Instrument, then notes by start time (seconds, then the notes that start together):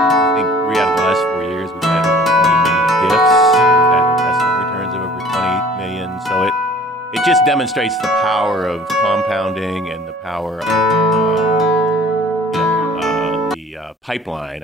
guzheng
Already playing: C#3 E4 F#4 B4 C#5
0.10 A4
0.75 A4
0.97 C#5
1.82 E3 E5
2.04 C#5
2.26 B4
2.44 C#5
2.65 B4
2.88 A4
3.10 F#4
3.30 A4
3.53 B2 B4
4.18 B4
4.40 E5
5.20 C#6
5.25 B5
5.29 E5 F#5 A5
6.25 B4
7.16 F#5
8.00 C#5 E5
8.90 C#5
10.62 B4
10.66 A2 A4
10.90 E3
11.12 A3
11.37 B3
11.60 E4
12.53 E3 E4
12.84 C#4
13.02 A4
13.51 F#4